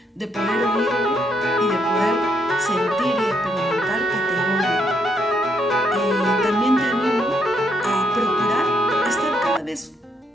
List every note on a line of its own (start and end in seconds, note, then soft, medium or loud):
0.34 0.59 B2 medium
0.34 0.60 G#3 medium
0.34 0.61 E4 medium
0.34 0.49 E4 medium
0.34 0.62 G#4 medium
0.48 0.64 F#4 medium
0.48 0.52 G#4 medium
0.61 0.77 B2 soft
0.61 0.77 G#3 medium
0.61 0.77 E4 medium
0.61 0.75 G#4 medium
0.61 0.76 G#4 medium
0.76 0.87 G#3 soft
0.76 0.88 E4 soft
0.76 0.88 G#4 soft
0.76 0.87 B4 medium
0.76 0.79 C#5 medium
0.87 1.03 B2 medium
0.87 1.04 G#3 medium
0.87 1.03 E4 medium
0.87 1.02 G#4 medium
0.87 1.05 B4 medium
0.87 0.91 C#5 medium
1.03 1.15 G#3 soft
1.03 1.15 E4 soft
1.03 1.15 G#4 medium
1.03 1.17 G#4 medium
1.14 1.40 B2 medium
1.14 1.41 G#3 medium
1.14 1.41 E4 medium
1.14 1.42 G#4 medium
1.14 1.27 C#5 medium
1.27 1.31 C#5 medium
1.31 1.42 B4 medium
1.41 1.67 B2 medium
1.41 1.68 G#3 medium
1.41 1.69 E4 medium
1.41 1.70 G#4 medium
1.41 1.58 B4 medium
1.58 1.70 G#4 medium
1.68 1.84 B2 medium
1.68 1.85 G#3 medium
1.68 1.84 E4 medium
1.68 2.50 E4 medium
1.68 1.82 G#4 medium
1.84 1.95 G#3 soft
1.84 1.95 E4 soft
1.84 1.95 G#4 medium
1.95 2.11 B2 medium
1.95 2.11 G#3 medium
1.95 2.11 E4 medium
1.95 2.10 G#4 medium
2.11 2.21 G#3 soft
2.11 2.22 E4 soft
2.11 2.23 G#4 medium
2.22 2.48 B2 medium
2.22 2.49 G#3 medium
2.22 2.50 E4 medium
2.22 2.50 G#4 medium
2.49 2.74 C#3 medium
2.49 2.75 F#3 medium
2.49 2.76 A3 medium
2.49 2.66 F#4 medium
2.49 2.77 A4 medium
2.66 2.77 G#4 medium
2.75 2.91 C#3 medium
2.75 2.92 F#3 medium
2.75 2.92 A3 medium
2.75 2.88 A4 medium
2.75 2.90 A4 medium
2.88 3.03 A4 medium
2.88 2.99 C#5 medium
2.88 2.91 D#5 medium
2.93 3.02 F#3 soft
2.93 3.03 A3 soft
2.99 3.18 C#3 medium
2.99 3.18 C#5 loud
2.99 3.03 D#5 loud
3.04 3.19 F#3 medium
3.04 3.18 A3 medium
3.04 3.17 A4 medium
3.18 3.29 F#3 soft
3.18 3.30 A3 soft
3.18 3.30 A4 soft
3.18 3.31 A4 medium
3.29 3.55 C#3 medium
3.29 3.56 F#3 medium
3.29 3.57 A3 medium
3.29 3.57 A4 medium
3.29 3.46 D#5 medium
3.46 3.57 C#5 medium
3.56 3.81 C#3 medium
3.56 3.82 F#3 medium
3.56 3.83 A3 medium
3.56 3.84 A4 medium
3.56 3.71 C#5 loud
3.71 3.78 A4 medium
3.78 3.82 B4 medium
3.82 3.98 C#3 medium
3.82 3.99 F#3 medium
3.82 3.97 A3 medium
3.82 4.60 F#4 medium
3.82 3.96 A4 medium
3.97 4.09 F#3 soft
3.97 4.10 A3 soft
3.97 4.09 A4 medium
4.10 4.25 C#3 medium
4.10 4.26 F#3 medium
4.10 4.25 A3 medium
4.10 4.24 A4 medium
4.25 4.36 F#3 soft
4.25 4.37 A3 soft
4.25 4.37 A4 medium
4.36 4.62 C#3 medium
4.36 4.62 F#3 medium
4.36 4.63 A3 medium
4.36 4.63 A4 medium
4.60 4.88 B2 medium
4.60 4.89 G#3 medium
4.60 4.89 E4 medium
4.60 4.80 F#5 loud
4.60 4.63 G#5 loud
4.64 4.90 G#4 medium
4.80 4.87 E5 medium
4.87 5.05 B2 medium
4.87 5.05 G#3 medium
4.87 5.05 E4 medium
4.87 5.05 E5 medium
4.87 4.91 F#5 medium
4.92 5.03 G#4 medium
5.05 5.15 G#3 soft
5.05 5.16 E4 soft
5.05 5.16 G#4 soft
5.05 5.14 F#5 medium
5.14 5.32 B2 medium
5.14 5.32 G#3 medium
5.14 5.31 E4 medium
5.14 5.30 G#4 medium
5.14 5.31 E5 loud
5.14 5.16 F#5 medium
5.31 5.42 G#3 soft
5.31 5.43 E4 medium
5.31 5.43 G#4 medium
5.31 5.43 D#5 medium
5.43 5.69 B2 soft
5.43 5.69 G#3 medium
5.43 5.70 E4 medium
5.43 5.70 G#4 medium
5.43 5.59 E5 medium
5.59 5.70 C#5 medium
5.70 5.96 B2 medium
5.70 5.96 G#3 medium
5.70 5.97 E4 medium
5.70 5.98 G#4 medium
5.70 5.85 B4 loud
5.85 5.92 D#5 medium
5.92 5.96 F#5 medium
5.96 6.12 B2 medium
5.96 6.13 G#3 medium
5.96 6.12 E4 medium
5.96 6.11 G#4 medium
5.96 6.11 C#5 medium
6.11 6.24 G#3 soft
6.11 6.24 E4 soft
6.11 6.24 G#4 medium
6.11 6.20 B4 medium
6.20 6.39 B2 medium
6.20 6.39 B4 medium
6.20 6.24 C#5 medium
6.25 6.40 G#3 medium
6.25 6.39 E4 medium
6.25 6.37 G#4 medium
6.38 6.50 G#3 soft
6.38 6.51 E4 soft
6.38 6.50 G#4 medium
6.38 6.50 A4 medium
6.50 6.77 B2 medium
6.50 6.77 G#3 medium
6.50 6.78 E4 medium
6.50 6.77 G#4 medium
6.50 6.78 G#4 medium
6.77 7.03 C#3 medium
6.77 7.04 F#3 medium
6.77 7.04 A3 medium
6.77 6.92 F#4 medium
6.77 7.05 F#4 medium
6.92 7.03 G#4 medium
7.03 7.19 C#3 soft
7.03 7.20 F#3 medium
7.03 7.19 A3 medium
7.03 7.17 F#4 medium
7.03 7.20 A4 medium
7.19 7.30 F#3 soft
7.19 7.31 A3 soft
7.19 7.30 F#4 medium
7.19 7.30 C#5 medium
7.30 7.46 C#3 medium
7.30 7.46 F#3 medium
7.30 7.45 A3 medium
7.30 7.44 F#4 medium
7.30 7.42 C#5 loud
7.42 7.57 F#4 soft
7.42 7.46 D#5 medium
7.46 7.56 F#3 soft
7.46 7.57 A3 soft
7.46 7.54 A4 medium
7.54 7.83 C#3 medium
7.54 7.84 F#3 medium
7.54 7.68 A4 medium
7.54 7.58 B4 medium
7.58 7.84 A3 medium
7.58 7.84 F#4 medium
7.68 7.72 B4 medium
7.72 7.80 F#4 medium
7.80 8.09 B2 medium
7.80 8.10 G#3 medium
7.80 8.11 E4 medium
7.80 8.89 G#4 medium
7.80 7.84 B4 medium
7.85 8.11 F#4 medium
8.10 8.26 B2 soft
8.10 8.26 G#3 medium
8.10 8.26 E4 medium
8.10 8.25 F#4 medium
8.26 8.37 G#3 soft
8.26 8.38 E4 soft
8.26 8.38 F#4 medium
8.38 8.53 B2 medium
8.38 8.53 G#3 medium
8.38 8.52 E4 medium
8.38 8.51 F#4 medium
8.52 8.64 G#3 soft
8.52 8.65 E4 soft
8.52 8.64 F#4 soft
8.64 8.90 B2 medium
8.64 8.91 G#3 medium
8.64 8.92 E4 medium
8.64 8.92 F#4 medium
8.89 9.16 G#2 medium
8.89 9.17 E3 medium
8.89 9.18 C#4 medium
8.89 9.19 D#4 medium
8.89 9.02 G#4 loud
8.89 8.92 B4 loud
9.02 9.06 B4 medium
9.06 9.18 F#4 medium
9.17 9.33 G#2 medium
9.17 9.33 E3 medium
9.17 9.33 C#4 medium
9.17 9.32 D#4 medium
9.17 9.33 G#4 medium
9.33 9.43 E3 soft
9.33 9.44 C#4 medium
9.33 9.44 D#4 soft
9.33 9.43 B4 medium
9.43 9.57 G#2 medium
9.43 9.57 E3 medium
9.43 9.57 C#4 medium
9.43 9.57 D#4 medium
9.43 9.56 C#5 medium
9.43 9.46 D#5 medium